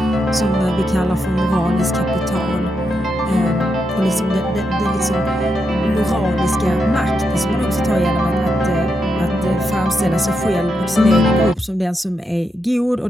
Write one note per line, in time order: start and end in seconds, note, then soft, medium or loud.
0.00 4.15 D2 medium
0.00 0.11 C3 medium
0.00 1.65 A3 medium
0.00 0.17 F#4 medium
0.13 1.09 C3 medium
0.13 0.31 E5 medium
0.27 0.45 C4 medium
0.27 0.45 C5 medium
0.27 0.33 E6 medium
0.40 0.59 A4 medium
0.54 0.73 D5 medium
0.68 0.87 E4 medium
0.82 1.01 A4 medium
1.10 1.78 C3 medium
1.10 1.16 A5 medium
1.24 1.42 C5 medium
1.38 1.56 C5 medium
1.38 1.44 A5 medium
1.52 1.70 A5 medium
1.52 1.58 D6 medium
1.66 3.31 A3 medium
1.66 1.84 F#4 medium
1.79 2.76 C3 medium
1.79 1.98 E5 medium
1.93 2.12 C4 medium
1.93 2.12 C5 medium
1.93 1.99 E6 medium
2.07 2.26 A4 medium
2.07 2.14 E5 medium
2.21 2.39 D5 medium
2.35 4.01 F#3 medium
2.35 2.53 E4 medium
2.49 2.67 A4 medium
2.77 3.45 C3 medium
2.77 2.83 A5 medium
2.91 3.09 C5 medium
3.04 3.23 C5 medium
3.04 3.10 A5 medium
3.18 3.37 A5 medium
3.18 3.24 D6 medium
3.32 4.32 A3 medium
3.32 3.51 F#4 medium
3.46 4.32 C3 medium
3.46 3.64 E5 medium
3.60 3.78 C4 medium
3.60 3.78 C5 medium
3.60 3.66 E6 medium
3.74 3.92 A4 medium
3.74 3.80 E5 medium
3.89 4.07 D5 medium
4.02 4.32 F#3 medium
4.02 4.20 E4 medium
4.17 4.34 A4 medium
4.29 10.81 D2 medium
4.29 4.48 D5 medium
4.43 5.12 C3 medium
4.43 4.49 G5 medium
4.58 4.76 C5 medium
4.71 4.90 C5 medium
4.71 4.78 G5 medium
4.85 5.03 G5 medium
4.85 4.91 D6 medium
4.99 6.64 G3 medium
4.99 5.17 F#4 medium
4.99 5.06 F#5 medium
5.13 6.09 C3 medium
5.13 5.31 E5 medium
5.27 5.45 C4 medium
5.27 5.45 C5 medium
5.27 5.33 E6 medium
5.41 5.59 G4 medium
5.41 5.47 E5 medium
5.55 5.73 D5 medium
5.69 7.34 F#3 medium
5.69 5.87 E4 medium
5.83 6.01 G4 medium
5.97 6.15 D5 medium
6.10 6.78 C3 medium
6.10 6.16 G5 medium
6.25 6.42 C5 medium
6.38 6.56 C5 medium
6.38 6.44 G5 medium
6.52 6.70 G5 medium
6.52 6.58 D6 medium
6.65 7.61 G3 medium
6.65 6.84 F#4 medium
6.65 6.72 F#5 medium
6.79 7.75 C3 medium
6.79 6.98 E5 medium
6.93 7.12 C4 medium
6.93 7.12 C5 medium
6.93 6.99 E6 medium
7.07 7.26 G4 medium
7.07 7.13 E5 medium
7.21 7.39 D5 medium
7.35 9.01 F#3 medium
7.35 7.53 E4 medium
7.49 7.67 G4 medium
7.63 8.31 G3 medium
7.63 7.81 D5 medium
7.77 8.45 C3 medium
7.77 7.95 C4 medium
7.77 7.83 G5 medium
7.91 8.09 C5 medium
7.91 7.97 E5 medium
8.05 8.23 C5 medium
8.05 8.11 G5 medium
8.19 8.37 G5 medium
8.19 8.25 D6 medium
8.32 9.28 G3 medium
8.32 8.51 F#4 medium
8.32 8.39 F#5 medium
8.46 9.42 C3 medium
8.46 8.65 E5 medium
8.60 8.78 C4 medium
8.60 8.78 C5 medium
8.60 8.66 E6 medium
8.74 8.92 G4 medium
8.74 8.80 E5 medium
8.88 9.06 D5 medium
9.02 10.67 F#3 medium
9.02 9.20 E4 medium
9.16 9.34 G4 medium
9.30 9.98 G3 medium
9.30 9.48 D5 medium
9.43 10.12 C3 medium
9.43 9.62 C4 medium
9.43 9.50 G5 medium
9.58 9.76 C5 medium
9.58 9.64 E5 medium
9.72 9.90 C5 medium
9.72 9.78 G5 medium
9.85 10.04 G5 medium
9.85 9.91 D6 medium
9.99 10.98 G3 medium
9.99 10.17 F#4 medium
9.99 10.06 F#5 medium
10.13 10.99 C3 medium
10.13 10.31 E5 medium
10.27 10.45 C4 medium
10.27 10.45 C5 medium
10.27 10.33 E6 medium
10.41 10.59 G4 medium
10.41 10.47 E5 medium
10.54 10.73 D5 medium
10.69 11.54 F#3 medium
10.69 10.87 E4 medium
10.83 11.01 G4 medium
10.96 11.54 D2 medium
10.96 11.54 A3 loud
10.96 11.54 C4 medium
10.96 11.54 F#4 medium
10.96 11.14 D5 loud
10.96 11.02 E6 medium
11.11 11.54 C3 medium
11.11 11.29 E4 loud
11.11 11.17 E6 loud
11.24 11.43 C4 medium
11.24 11.42 C5 medium
11.24 11.31 A5 medium
11.38 11.54 E3 loud
11.38 11.44 E5 medium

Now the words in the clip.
som vi kallar för moraliskt kapital. Ehm, och liksom det, det, det liksom moraliska makten som man också tar genom att, att, eh, att eh, framställa sig själv och sin egen grupp som den som är god och